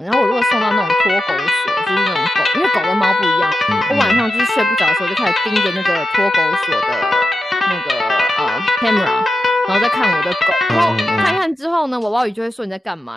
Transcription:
0.13 B4
0.31 G4
0.42 B4
0.51 D5
0.61 A4
0.71 B4
0.81 G4
0.90 B4
1.00 E5
1.09 F#5
1.19 D5
1.29 F#4
1.39 G4
1.48 B4
1.68 D5
1.77 A4
1.87 G4
1.97 B4
2.06 D5
2.16 A4
2.26 B4
2.36 G4
2.45 B4
2.55 D5
2.64 B4
2.74 F#4
2.84 A4
3.03 B4
3.23 B4
3.42 G4
3.52 B4
3.61 D5
3.71 A4
3.81 B4
3.91 G4
4.01 B4
4.10 E5
4.19 F#5
4.29 E5
4.40 G4
4.49 A4
4.59 C5
4.78 E5
4.88 B4
4.97 G4
5.07 B4
5.17 D5
5.27 A4
5.36 B4
5.46 G4
5.56 B4
5.66 D5
5.76 C5
5.85 G4
5.95 A4
6.14 B4
6.34 B4
6.53 G4
6.63 B4
6.72 D5
6.83 A4
6.92 B4
7.02 G4
7.12 B4
7.22 E5
7.32 F#5
7.42 D5
7.52 F#4
7.61 G4
7.71 B4
7.90 D5
8.00 A4
8.10 G4
8.20 B4
8.29 D5
8.38 A4
8.48 B4
8.58 G4
8.68 B4
8.77 D5
8.87 B4
8.97 F#4
9.06 A4
9.26 B4
9.44 B4
9.65 G4
9.75 B4
9.84 D5
9.94 A4
10.03 B4
10.13 G4
10.22 B4
10.32 D5
10.42 E5
10.51 C5
10.61 F#4
10.70 G4
10.79 B4
10.99 D5
11.08 A4
11.18 G4
11.29 B4

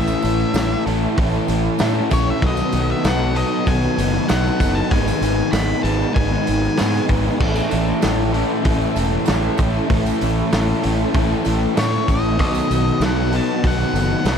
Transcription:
Already playing: A1 A2 E3 A3 C#4 E4 A4 E5
0.07 tambourine
0.22 A1 C#4 E4 A4, open hi-hat, tambourine
0.27 A3
0.39 tambourine
0.54 A1 A3 C#4, snare, open hi-hat, tambourine
0.58 E4 A4
0.86 A1 A2 E3 A3 C#4 E4 A4, open hi-hat, tambourine
1.17 A1 A2 E3 A3 C#4 E4 A4, kick, open hi-hat, tambourine
1.33 tambourine
1.48 A1 A3 C#4 E4 A4, open hi-hat, tambourine
1.79 A2 E3 A3 C#4 E4, snare, open hi-hat, tambourine
1.83 A4
2.10 A#1 A3 C#4 E4 A4 C#5, kick, open hi-hat, tambourine
2.30 E5
2.42 B1 B2 D#3 F#3 B3 D#4 A4, kick, open hi-hat
2.46 D#5
2.57 tambourine
2.72 B1 B3 D#4 A4, open hi-hat, tambourine
2.77 F#3
2.89 E5, tambourine
3.04 B1 F#3 B3 D#4 A4 F#5, snare, open hi-hat, tambourine
3.35 B2 F#3 B3 D#4 A4 D#5, open hi-hat, tambourine
3.66 B1 B2 D#3 F#3 B3 D#4 A4 G#5, kick, open hi-hat, tambourine
3.83 tambourine
3.97 F#1 F#3 B3 D#4 A4, open hi-hat, tambourine
4.28 B1 B2 F#3 B3 D#4 F#5, snare, open hi-hat, tambourine
4.32 A4
4.46 tambourine
4.60 F#1 F#3 B3 D#4 A4, kick, open hi-hat, tambourine
4.75 A5, tambourine
4.89 G#1 G#2 D#3 G#3 B3 D#4 G#4 B4 G#5, kick, open hi-hat, tambourine
5.08 tambourine
5.21 G#1 G#3 B3 D#4 G#4 B4, open hi-hat, tambourine
5.39 tambourine
5.52 G#1 G#3 B3 D#4 G#4 B4 B5, snare, open hi-hat, tambourine
5.83 G#1 G#2 D#3 G#3 B3 D#4 G#4 B4 A5, open hi-hat, tambourine
6.01 tambourine
6.14 G#1 G#2 D#3 G#3 B3 D#4 G#4 B4 G#5, kick, open hi-hat, tambourine
6.44 G#3 B3 D#4 G#4 B4, open hi-hat, tambourine
6.49 G#1
6.64 tambourine
6.77 G#2 D#3 G#3 B3 D#4 G#4 B4, snare, open hi-hat, tambourine
6.81 G#2
6.94 tambourine
7.07 G#1 G#3 B3 D#4 G#4 B4, kick, open hi-hat
7.26 tambourine
7.39 A1 A2 E3 A3 C#4 E4 A4, kick, crash
7.56 tambourine
7.69 A1 A3 C#4 E4 A4, open hi-hat, tambourine
7.87 tambourine
8.00 A1 A3 C#4 E4 A4, snare, open hi-hat, tambourine
8.31 E3 A3 C#4 E4 A4, open hi-hat
8.36 A2
8.62 A1 A2 E3 A3 C#4 E4 A4, kick, open hi-hat, tambourine
8.81 tambourine
8.94 E1 A3 C#4 E4 A4, open hi-hat, tambourine
9.25 A1 A2 E3 A3 C#4 E4 A4, snare, open hi-hat, tambourine
9.42 tambourine
9.57 A1 C#4 E4 A4, kick, open hi-hat, tambourine
9.61 A3
9.74 tambourine
9.88 A1 A2 E3 A3 C#4 E4 A4, kick, open hi-hat
10.06 tambourine
10.19 A1 A3 C#4 E4 A4, open hi-hat, tambourine
10.37 tambourine
10.50 A1 A3 C#4 E4 A4, snare, open hi-hat, tambourine
10.81 A1 E3 A3 C#4 E4 A4, open hi-hat, tambourine
10.86 A2
11.13 A1 A2 E3 A3 C#4 E4 A4, kick, open hi-hat, tambourine
11.31 tambourine
11.44 A1 A3 C#4 E4 A4, open hi-hat, tambourine
11.75 A2 E3 A3 C#4 E4 A4 C#5, snare, open hi-hat, tambourine
12.06 A1 A3 C#4 E4 A4, kick, open hi-hat, tambourine
12.11 D#5
12.24 tambourine
12.38 B1 B2 D#3 F#3 B3 D#4 A4, kick, open hi-hat
12.55 tambourine
12.70 B1 F#3 B3 D#4 A4, open hi-hat, tambourine
12.87 tambourine
13.00 B1 F#3 B3 D#4 A4, snare, open hi-hat, tambourine
13.05 F#5
13.31 B2 F#3 B3 D#4 A4, open hi-hat, tambourine
13.36 A5
13.62 B1 B2 D#3 F#3 B3 D#4 A4, kick, open hi-hat, tambourine
13.67 F#5
13.81 tambourine
13.93 F#1 F#3 B3 D#4 A4, open hi-hat, tambourine
14.24 B1 B2 F#3 B3 D#4 A4, snare, open hi-hat, tambourine

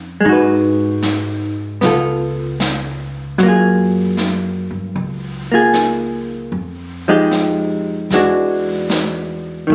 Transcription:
Already playing: F2 A#3 C#4 G#4 C5
0.20 G#3, brush sweep
0.25 G#2 D#4
0.29 F#4 B4
1.02 snare, hi-hat pedal
1.81 C#2 B3 F4, brush sweep, snare
1.86 A4
2.60 snare, hi-hat pedal
3.38 F#2 F#3, brush sweep, snare
3.43 A#3 F4
3.48 G#4
4.17 snare, hi-hat pedal
4.71 G2
4.96 C#2, brush sweep
5.52 A#3 F4 G#4
5.73 snare, hi-hat pedal
6.52 F2, brush sweep
7.08 F3 G#3 D#4 G4
7.31 snare, hi-hat pedal
8.10 E2 E3 G#3 D4 F#4, brush sweep, snare
8.90 snare, hi-hat pedal
9.67 D#2 D#3, brush sweep

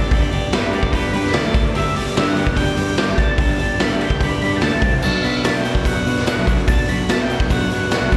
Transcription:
Already playing: G3 B3 D4 G4 D5
0.11 G1 G3 B3 D4 G4, kick, open hi-hat
0.21 D5
0.32 G3 B3 D4 G4, open hi-hat
0.53 G2 G3 B3 D4 G4 B4, snare, open hi-hat
0.73 G3 B3 D4 G4 D5, open hi-hat
0.83 G1, kick
0.92 G3 B3 D4 G4 B4, kick, open hi-hat
1.13 G2 G3 B3 D4 G4 B4, open hi-hat
1.25 snare
1.33 D2 D3 A3 D4 A4 D5, snare, open hi-hat
1.46 D2
1.53 D2 D3 A3 D4 A4, kick, open hi-hat
1.74 G1 G2 D3 G3 B3 D4 G4 E5, open hi-hat
1.95 G2 D3 G3 B3 D4 G4 D5, open hi-hat
2.15 G2 D3 G3 B3 D4 G4 E5, snare, open hi-hat
2.27 F#5
2.36 G2 D3 G3 B3 D4 G4, open hi-hat
2.47 G1, kick
2.55 G2 D3 G3 B3 D4 G4 G5, kick, open hi-hat
2.77 G2 D3 G3 B3 D4 G4, open hi-hat
2.97 G2 D3 G3 B3 D4 G4, snare, open hi-hat
3.09 G1
3.17 G2 D3 G3 B3 D4 G4 A5, kick, open hi-hat
3.38 G1 G2 D3 G3 B3 D4 G4, kick, open hi-hat
3.51 A5
3.59 G2 D3 G3 B3 D4 G4, open hi-hat
3.80 G2 D3 G3 B3 D4 G4 B5, snare, open hi-hat
4.01 G2 D3 G3 B3 D4 G4 G5, open hi-hat
4.10 G1, kick
4.21 G2 D3 G3 B3 D4 G4 B5, kick, open hi-hat
4.42 G2 D3 G3 B3 D4 G4 B5, open hi-hat
4.56 G5
4.61 D2 D3 A3 D4 A4 A5, snare, open hi-hat
4.73 D2
4.82 C2 C3 G3 C4 G4, kick, open hi-hat
5.02 B1 B2 F#3 B3 D4 F#4 A5, crash, shaker
5.23 B2 F#3 B3 D4 F#4 B5, open hi-hat, shaker
5.44 B2 F#3 B3 D4 F#4 A5, snare, open hi-hat, shaker
5.56 G5
5.65 B2 F#3 B3 D4 F#4, open hi-hat, shaker
5.75 B1, kick, shaker
5.85 B2 F#3 B3 D4 F#4 F#5, kick, open hi-hat, shaker
6.06 B2 F#3 B3 D4 F#4, open hi-hat, shaker
6.17 snare
6.26 B2 F#3 B3 D4 F#4, snare, open hi-hat, shaker
6.38 B1
6.47 B2 F#3 B3 D4 F#4, kick, open hi-hat, shaker
6.68 B1 B2 F#3 B3 D4 F#4 A5, kick, open hi-hat, shaker
6.89 B2 F#3 B3 D4 F#4 B5, open hi-hat, shaker
7.09 B2 F#3 B3 D4 F#4 A5, snare, open hi-hat, shaker
7.22 G5
7.30 B2 F#3 B3 D4 F#4, open hi-hat, shaker
7.40 B1, kick, shaker
7.50 B2 F#3 B3 D4 F#4 F#5, kick, open hi-hat, shaker
7.70 B2 F#3 B3 D4 F#4, open hi-hat, shaker
7.91 B2 F#3 B3, snare, open hi-hat, shaker
7.95 D4 F#4
8.02 B1
8.12 B2, kick, open hi-hat, shaker

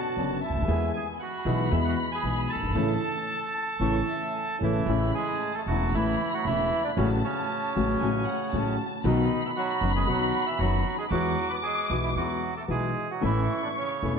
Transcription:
Already playing: F#4 F#5 A5
0.17 F#1 F#2 D3 B3 C#4 D4 F#4
0.41 E4 E5
0.50 C#2
0.55 D2
0.61 D#2
0.67 E2 E3 G#3 B3 E4 G#4 G#5
0.93 G#4 G#5
1.20 F#4 F#5 B5
1.45 B1 B2 E3 G#3 B3 E4 G#4
1.71 E2 E3 G#3 B3 E4 G#4 E5
1.84 F#4 F#5
2.12 G#4 G#5
2.23 B1 B2 E3 G#3 B3 E4 G#4
2.50 A4 A5
2.55 F#1
2.62 G1
2.69 G#1
2.74 A1 C#3 E3 A3 C#4 E4 A4 C#5 A5
3.80 A1 C#3 E3 A3 C#4 E4 A4 C#5 C#6
4.08 E5
4.33 G#5
4.59 A1 C#3 A3 C#4 E4 A4 C#5 A5
4.63 E3 E4
4.86 A1 A2 C#3 E3 A3 C#4 E4 B5
5.15 G#3 G#4
5.40 A5
5.54 A3 A4
5.66 E1 E2 C#3 F#3 A3 C#4 E4 F#4
5.70 E3 E4
5.92 A1 A2 C#3 E3 A3 C#4 E4 B5
5.97 E3
6.34 F#3 F#4
6.45 E1 E2 C#3 E3 A3 C#4 E4
6.49 E3
6.84 D3 D4
6.96 A1 A2 C#3 F#3 A3 C#4 F#4 A5
7.24 C#3 C#4
7.75 A1 A2 C#3 F#3 A3 C#4 F#4
8.00 A1 A2 C#3 F#3 A3 C#4 F#4 G#5
8.26 F#5
8.52 A1 A2 C#3 F#3 A3 C#4 F#4 A5
9.03 B1 B2 D#3 F#3 B3 D#4 F#4 B5
9.08 D#3
9.45 E3 E4
9.56 F#3 F#4
9.81 F#1 F#2 D#3 F#3 B3 D#4 F#4
9.96 G#3 G#4
10.06 B1 B2 D#3 F#3 B3 D#4 F#4
10.46 E3 E4
10.59 F#1 F#2 D#3 F#3 B3 D#4 F#4
10.98 G#3 G#4
11.11 E2 E3 F#3 G#3 B3 E4 F#4 D6
11.50 B3 B4
11.63 G#3 G#4
11.89 B1 B2 E3 G#3 B3 E4 F#4
12.04 E3 E4
12.16 E2 E3 G#3 B3 E4 F#4
12.20 F#3
12.57 A3 A4
12.68 B1 B2 E3 G#3 B3 E4 F#4 G#4
12.73 G#3
13.11 F#3 F#4
13.21 A1 A2 E3 A3 C#4 E4 A4 C#6
13.26 E3
13.63 D3 D4
13.77 C#3 C#4
14.02 E1 E2 E3 A3 C#4 E4 A4

